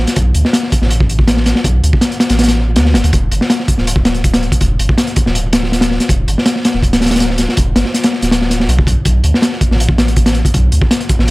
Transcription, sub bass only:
0, 0, Header, 1, 2, 480
1, 0, Start_track
1, 0, Key_signature, 1, "minor"
1, 0, Tempo, 370370
1, 215, Time_signature, 4, 2, 24, 8
1, 14646, End_track
2, 0, Start_track
2, 0, Title_t, "Sub bass"
2, 0, Program_c, 0, 38
2, 216, Note_on_c, 0, 35, 103
2, 432, Note_off_c, 0, 35, 0
2, 456, Note_on_c, 0, 38, 83
2, 566, Note_off_c, 0, 38, 0
2, 1059, Note_on_c, 0, 33, 80
2, 1999, Note_off_c, 0, 33, 0
2, 2131, Note_on_c, 0, 35, 106
2, 2350, Note_off_c, 0, 35, 0
2, 2374, Note_on_c, 0, 38, 83
2, 2486, Note_off_c, 0, 38, 0
2, 2980, Note_on_c, 0, 33, 81
2, 3575, Note_on_c, 0, 38, 101
2, 3595, Note_off_c, 0, 33, 0
2, 3815, Note_on_c, 0, 30, 104
2, 3835, Note_off_c, 0, 38, 0
2, 3926, Note_off_c, 0, 30, 0
2, 3938, Note_on_c, 0, 38, 93
2, 4043, Note_off_c, 0, 38, 0
2, 4059, Note_on_c, 0, 28, 103
2, 4274, Note_off_c, 0, 28, 0
2, 4295, Note_on_c, 0, 31, 82
2, 4406, Note_off_c, 0, 31, 0
2, 4898, Note_on_c, 0, 26, 80
2, 5838, Note_off_c, 0, 26, 0
2, 5976, Note_on_c, 0, 28, 98
2, 6192, Note_off_c, 0, 28, 0
2, 6215, Note_on_c, 0, 31, 79
2, 6326, Note_off_c, 0, 31, 0
2, 6817, Note_on_c, 0, 26, 81
2, 7758, Note_off_c, 0, 26, 0
2, 7895, Note_on_c, 0, 28, 100
2, 8112, Note_off_c, 0, 28, 0
2, 8134, Note_on_c, 0, 31, 78
2, 8246, Note_off_c, 0, 31, 0
2, 8738, Note_on_c, 0, 26, 81
2, 9678, Note_off_c, 0, 26, 0
2, 9816, Note_on_c, 0, 28, 100
2, 10032, Note_off_c, 0, 28, 0
2, 10055, Note_on_c, 0, 31, 79
2, 10166, Note_off_c, 0, 31, 0
2, 10657, Note_on_c, 0, 26, 83
2, 11247, Note_off_c, 0, 26, 0
2, 11255, Note_on_c, 0, 35, 104
2, 11387, Note_on_c, 0, 28, 88
2, 11407, Note_off_c, 0, 35, 0
2, 11488, Note_off_c, 0, 28, 0
2, 11494, Note_on_c, 0, 35, 82
2, 11605, Note_off_c, 0, 35, 0
2, 11736, Note_on_c, 0, 35, 98
2, 11952, Note_off_c, 0, 35, 0
2, 11975, Note_on_c, 0, 38, 82
2, 12086, Note_off_c, 0, 38, 0
2, 12579, Note_on_c, 0, 33, 82
2, 13519, Note_off_c, 0, 33, 0
2, 13663, Note_on_c, 0, 35, 106
2, 13876, Note_off_c, 0, 35, 0
2, 13897, Note_on_c, 0, 38, 82
2, 14007, Note_off_c, 0, 38, 0
2, 14500, Note_on_c, 0, 33, 78
2, 14646, Note_off_c, 0, 33, 0
2, 14646, End_track
0, 0, End_of_file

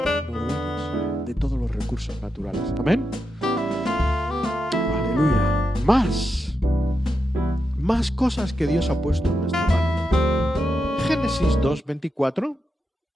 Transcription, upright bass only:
0, 0, Header, 1, 3, 480
1, 0, Start_track
1, 0, Key_signature, 0, "major"
1, 0, Tempo, 437318
1, 57, Time_signature, 3, 2, 24, 8
1, 12952, End_track
2, 0, Start_track
2, 0, Title_t, "Upright bass"
2, 0, Program_c, 0, 32
2, 54, Note_on_c, 0, 40, 67
2, 1458, Note_off_c, 0, 40, 0
2, 1500, Note_on_c, 0, 33, 72
2, 2581, Note_off_c, 0, 33, 0
2, 2628, Note_on_c, 0, 36, 55
2, 2776, Note_off_c, 0, 36, 0
2, 2794, Note_on_c, 0, 34, 57
2, 2937, Note_off_c, 0, 34, 0
2, 2944, Note_on_c, 0, 33, 67
2, 4344, Note_off_c, 0, 33, 0
2, 4386, Note_on_c, 0, 38, 68
2, 5305, Note_off_c, 0, 38, 0
2, 5340, Note_on_c, 0, 33, 67
2, 5792, Note_off_c, 0, 33, 0
2, 5825, Note_on_c, 0, 31, 73
2, 6904, Note_off_c, 0, 31, 0
2, 6950, Note_on_c, 0, 38, 59
2, 7099, Note_off_c, 0, 38, 0
2, 7111, Note_on_c, 0, 35, 65
2, 7259, Note_off_c, 0, 35, 0
2, 7267, Note_on_c, 0, 36, 76
2, 8664, Note_off_c, 0, 36, 0
2, 8714, Note_on_c, 0, 36, 63
2, 9938, Note_off_c, 0, 36, 0
2, 9979, Note_on_c, 0, 40, 63
2, 10135, Note_off_c, 0, 40, 0
2, 10147, Note_on_c, 0, 41, 69
2, 10611, Note_off_c, 0, 41, 0
2, 10619, Note_on_c, 0, 40, 84
2, 11087, Note_off_c, 0, 40, 0
2, 11100, Note_on_c, 0, 38, 79
2, 11567, Note_off_c, 0, 38, 0
2, 11579, Note_on_c, 0, 39, 75
2, 11871, Note_off_c, 0, 39, 0
2, 12056, Note_on_c, 0, 34, 94
2, 12523, Note_off_c, 0, 34, 0
2, 12536, Note_on_c, 0, 36, 88
2, 12828, Note_off_c, 0, 36, 0
2, 12952, End_track
3, 0, Start_track
3, 0, Title_t, "Muted upright bass strokes"
3, 11892, Note_on_c, 9, 29, 42
3, 12002, Note_off_c, 9, 29, 0
3, 12841, Note_on_c, 9, 29, 41
3, 12951, Note_off_c, 9, 29, 0
3, 12952, End_track
0, 0, End_of_file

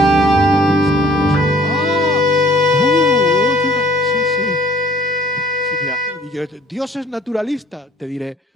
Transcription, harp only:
0, 0, Header, 1, 2, 480
1, 0, Start_track
1, 0, Key_signature, 1, "major"
1, 0, Tempo, 334821
1, 1941, Time_signature, 12, 3, 24, 8
1, 11611, End_track
2, 0, Start_track
2, 0, Title_t, "Harp"
2, 0, Program_c, 0, 46
2, 0, Note_on_c, 0, 38, 69
2, 0, Note_on_c, 0, 57, 36
2, 30, Note_on_c, 0, 55, 50
2, 42, Note_on_c, 0, 62, 52
2, 45, Note_on_c, 0, 59, 41
2, 239, Note_off_c, 0, 55, 0
2, 251, Note_on_c, 0, 55, 48
2, 260, Note_off_c, 0, 59, 0
2, 265, Note_off_c, 0, 62, 0
2, 266, Note_on_c, 0, 59, 44
2, 271, Note_on_c, 0, 62, 56
2, 487, Note_on_c, 0, 43, 59
2, 575, Note_off_c, 0, 38, 0
2, 738, Note_off_c, 0, 55, 0
2, 750, Note_on_c, 0, 55, 45
2, 753, Note_off_c, 0, 59, 0
2, 756, Note_off_c, 0, 62, 0
2, 759, Note_on_c, 0, 59, 40
2, 761, Note_on_c, 0, 62, 52
2, 971, Note_off_c, 0, 55, 0
2, 988, Note_on_c, 0, 55, 44
2, 992, Note_off_c, 0, 59, 0
2, 998, Note_on_c, 0, 59, 37
2, 1000, Note_off_c, 0, 62, 0
2, 1005, Note_on_c, 0, 62, 44
2, 1230, Note_on_c, 0, 38, 63
2, 1293, Note_off_c, 0, 43, 0
2, 1453, Note_off_c, 0, 55, 0
2, 1470, Note_off_c, 0, 59, 0
2, 1470, Note_on_c, 0, 55, 50
2, 1476, Note_on_c, 0, 59, 42
2, 1480, Note_off_c, 0, 62, 0
2, 1485, Note_on_c, 0, 62, 52
2, 1690, Note_off_c, 0, 55, 0
2, 1702, Note_on_c, 0, 55, 39
2, 1710, Note_off_c, 0, 59, 0
2, 1714, Note_off_c, 0, 62, 0
2, 1716, Note_on_c, 0, 59, 39
2, 1720, Note_on_c, 0, 62, 46
2, 1753, Note_on_c, 0, 43, 45
2, 1850, Note_on_c, 0, 50, 46
2, 1929, Note_off_c, 0, 59, 0
2, 1935, Note_on_c, 0, 59, 46
2, 2012, Note_off_c, 0, 38, 0
2, 2012, Note_off_c, 0, 55, 0
2, 2019, Note_off_c, 0, 62, 0
2, 2025, Note_on_c, 0, 62, 39
2, 2116, Note_on_c, 0, 67, 52
2, 3595, Note_off_c, 0, 57, 0
2, 8554, Note_off_c, 0, 43, 0
2, 8652, Note_off_c, 0, 50, 0
2, 8736, Note_off_c, 0, 59, 0
2, 8826, Note_off_c, 0, 62, 0
2, 8918, Note_off_c, 0, 67, 0
2, 11611, End_track
0, 0, End_of_file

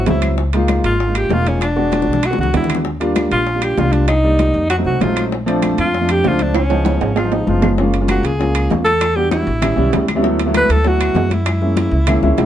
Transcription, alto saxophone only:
0, 0, Header, 1, 2, 480
1, 0, Start_track
1, 0, Tempo, 307850
1, 596, Time_signature, 4, 2, 24, 8
1, 19412, End_track
2, 0, Start_track
2, 0, Title_t, "Alto saxophone"
2, 0, Program_c, 0, 65
2, 157, Note_on_c, 0, 64, 83
2, 472, Note_off_c, 0, 64, 0
2, 1331, Note_on_c, 0, 65, 87
2, 1824, Note_on_c, 0, 67, 92
2, 1847, Note_off_c, 0, 65, 0
2, 2070, Note_on_c, 0, 65, 103
2, 2093, Note_off_c, 0, 67, 0
2, 2310, Note_on_c, 0, 61, 88
2, 2333, Note_off_c, 0, 65, 0
2, 2526, Note_off_c, 0, 61, 0
2, 2536, Note_on_c, 0, 62, 89
2, 3517, Note_on_c, 0, 66, 85
2, 3541, Note_off_c, 0, 62, 0
2, 3741, Note_off_c, 0, 66, 0
2, 3747, Note_on_c, 0, 66, 80
2, 3960, Note_off_c, 0, 66, 0
2, 3999, Note_on_c, 0, 64, 80
2, 4318, Note_off_c, 0, 64, 0
2, 5174, Note_on_c, 0, 65, 93
2, 5659, Note_on_c, 0, 67, 92
2, 5682, Note_off_c, 0, 65, 0
2, 5902, Note_on_c, 0, 65, 103
2, 5925, Note_off_c, 0, 67, 0
2, 6118, Note_on_c, 0, 62, 86
2, 6142, Note_off_c, 0, 65, 0
2, 6352, Note_off_c, 0, 62, 0
2, 6362, Note_on_c, 0, 63, 96
2, 7265, Note_off_c, 0, 63, 0
2, 7322, Note_on_c, 0, 66, 83
2, 7432, Note_off_c, 0, 66, 0
2, 7582, Note_on_c, 0, 66, 84
2, 7820, Note_on_c, 0, 65, 85
2, 7843, Note_off_c, 0, 66, 0
2, 8176, Note_off_c, 0, 65, 0
2, 9048, Note_on_c, 0, 65, 96
2, 9531, Note_on_c, 0, 67, 99
2, 9554, Note_off_c, 0, 65, 0
2, 9778, Note_on_c, 0, 65, 97
2, 9801, Note_off_c, 0, 67, 0
2, 10015, Note_on_c, 0, 62, 88
2, 10038, Note_off_c, 0, 65, 0
2, 10234, Note_off_c, 0, 62, 0
2, 10255, Note_on_c, 0, 61, 89
2, 11132, Note_off_c, 0, 61, 0
2, 11192, Note_on_c, 0, 65, 73
2, 11434, Note_on_c, 0, 63, 73
2, 11457, Note_off_c, 0, 65, 0
2, 11693, Note_on_c, 0, 65, 74
2, 11716, Note_off_c, 0, 63, 0
2, 12033, Note_off_c, 0, 65, 0
2, 12632, Note_on_c, 0, 66, 89
2, 12873, Note_on_c, 0, 68, 89
2, 12897, Note_off_c, 0, 66, 0
2, 13581, Note_off_c, 0, 68, 0
2, 13792, Note_on_c, 0, 69, 92
2, 14278, Note_on_c, 0, 67, 99
2, 14301, Note_off_c, 0, 69, 0
2, 14509, Note_off_c, 0, 67, 0
2, 14518, Note_on_c, 0, 64, 81
2, 15657, Note_off_c, 0, 64, 0
2, 16481, Note_on_c, 0, 71, 99
2, 16707, Note_on_c, 0, 69, 102
2, 16731, Note_off_c, 0, 71, 0
2, 16956, Note_on_c, 0, 66, 90
2, 16980, Note_off_c, 0, 69, 0
2, 17671, Note_on_c, 0, 64, 81
2, 17695, Note_off_c, 0, 66, 0
2, 19412, Note_off_c, 0, 64, 0
2, 19412, End_track
0, 0, End_of_file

